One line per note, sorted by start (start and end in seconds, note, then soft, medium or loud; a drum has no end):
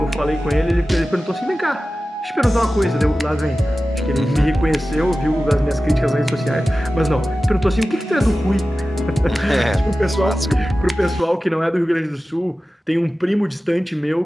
0.00 0.47 F#1 loud
0.00 0.71 F#3 medium
0.00 0.88 F#3 medium
0.00 0.71 A3 medium
0.00 0.88 A3 medium
0.00 0.72 C#4 medium
0.00 0.72 E4 medium
0.00 0.88 E4 medium
0.00 0.73 G#4 medium
0.00 0.88 G#4 medium
0.07 0.15 F5 medium
0.12 0.53 F#5 loud
0.12 finger snap loud
0.12 closed hi-hat medium
0.51 0.70 F#1 medium
0.51 0.92 E5 medium
0.51 kick medium
0.51 closed hi-hat medium
0.70 0.89 F#1 loud
0.70 kick medium
0.89 1.28 D#5 medium
0.89 kick loud
0.89 snare medium
1.29 1.49 F#5 loud
1.48 2.24 G#5 loud
2.24 2.45 F#5 loud
2.42 2.83 B1 loud
2.42 2.77 F#3 medium
2.42 4.72 A3 medium
2.42 2.77 A3 medium
2.42 4.72 B3 medium
2.42 2.78 B3 medium
2.42 5.48 E4 medium
2.42 2.78 E4 medium
2.42 2.82 E5 loud
2.42 kick loud
2.42 closed hi-hat medium
2.42 crash loud
2.47 2.79 A4 medium
2.63 closed hi-hat soft
2.80 3.00 B2 loud
2.80 2.98 F#3 medium
2.80 2.99 A3 medium
2.80 2.99 B3 medium
2.80 3.00 E4 medium
2.80 3.61 E5 loud
2.80 closed hi-hat medium
2.85 3.00 A4 medium
2.99 3.57 D#2 medium
2.99 4.36 F#3 medium
2.99 4.37 A3 medium
2.99 4.37 B3 medium
2.99 3.08 D#4 medium
2.99 kick medium
2.99 closed hi-hat soft
3.04 4.38 G#4 medium
3.09 4.41 E4 medium
3.20 finger snap loud
3.20 closed hi-hat medium
3.39 closed hi-hat soft
3.58 4.18 B1 loud
3.58 3.97 C#5 medium
3.58 kick medium
3.58 closed hi-hat medium
3.78 closed hi-hat soft
3.97 4.37 B4 loud
3.97 closed hi-hat medium
4.16 4.35 B2 loud
4.16 closed hi-hat medium
4.35 5.47 F1 loud
4.35 4.56 F#5 loud
4.35 kick medium
4.35 closed hi-hat medium
4.55 5.34 G5 loud
4.55 kick medium
4.73 5.41 F3 medium
4.73 4.80 G#3 medium
4.73 5.43 C4 medium
4.73 5.43 E4 medium
4.73 finger snap loud
4.73 closed hi-hat medium
4.77 5.45 A3 medium
4.77 5.44 G4 medium
4.93 closed hi-hat soft
5.13 closed hi-hat medium
5.32 5.89 D#5 loud
5.50 5.88 B1 loud
5.50 5.84 E3 medium
5.50 8.17 F#3 medium
5.50 5.85 G#3 medium
5.50 8.18 G#3 medium
5.50 5.85 B3 medium
5.50 5.86 D#4 medium
5.50 8.18 F#4 medium
5.50 kick loud
5.50 closed hi-hat medium
5.54 5.86 F#4 medium
5.71 closed hi-hat soft
5.88 6.63 B2 loud
5.88 6.06 E3 medium
5.88 6.06 G#3 medium
5.88 6.07 B3 medium
5.88 6.08 D#4 medium
5.88 6.68 E5 loud
5.88 kick medium
5.88 closed hi-hat medium
5.93 6.08 F#4 medium
6.08 7.46 D#3 medium
6.08 7.44 E3 medium
6.08 7.45 G#3 medium
6.08 7.45 B3 medium
6.08 closed hi-hat soft
6.12 7.46 F#4 medium
6.28 finger snap loud
6.28 closed hi-hat medium
6.47 closed hi-hat soft
6.66 7.40 B1 loud
6.66 8.20 F#5 loud
6.66 kick loud
6.66 closed hi-hat medium
6.85 closed hi-hat soft
7.05 closed hi-hat medium
7.24 closed hi-hat medium
7.43 7.80 B1 loud
7.43 kick medium
7.43 closed hi-hat medium
7.63 kick medium
7.82 finger snap loud
7.82 closed hi-hat medium
8.01 closed hi-hat soft
8.19 9.13 C#2 medium
8.19 11.20 C#3 medium
8.19 8.88 E3 medium
8.19 8.88 G#3 medium
8.19 11.20 B3 medium
8.19 8.89 B3 medium
8.19 8.89 C#4 medium
8.19 11.20 E4 medium
8.19 kick loud
8.19 open hi-hat medium
8.23 8.28 F#4 medium
8.30 8.93 G#4 loud
8.59 closed hi-hat medium
8.79 closed hi-hat soft
8.96 9.13 E3 medium
8.96 9.14 G#3 medium
8.96 9.15 B3 medium
8.96 9.15 C#4 medium
8.96 closed hi-hat medium
9.00 9.16 G#4 loud
9.15 9.57 C#2 loud
9.15 10.52 E3 medium
9.15 10.52 G#3 medium
9.15 10.53 B3 medium
9.15 10.53 C#4 medium
9.15 kick medium
9.15 closed hi-hat soft
9.20 10.54 B4 medium
9.35 9.77 E5 loud
9.35 finger snap loud
9.35 closed hi-hat medium
9.54 9.73 D#2 medium
9.54 closed hi-hat soft
9.74 10.48 C#2 loud
9.74 10.13 G#5 loud
9.74 kick medium
9.74 closed hi-hat medium
9.93 closed hi-hat soft
10.13 10.28 B5 loud
10.13 closed hi-hat medium
10.31 closed hi-hat medium
10.51 11.20 C#2 loud
10.51 10.73 F#5 loud
10.51 kick medium
10.51 closed hi-hat medium
10.70 11.20 G#5 loud
10.70 kick medium
10.89 finger snap loud
10.89 closed hi-hat medium
11.08 closed hi-hat medium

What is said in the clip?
eu falei com ele, ele, ele perguntou assim, vem cá, Deixa eu perguntar uma coisa, deu, lá vem, né? Acho que ele me reconheceu, viu as minhas críticas nas redes sociais, mas não. Perguntou assim: o que, que tu é do Rui? É, pro, pessoal, pro pessoal que não é do Rio Grande do Sul, tem um primo distante meu,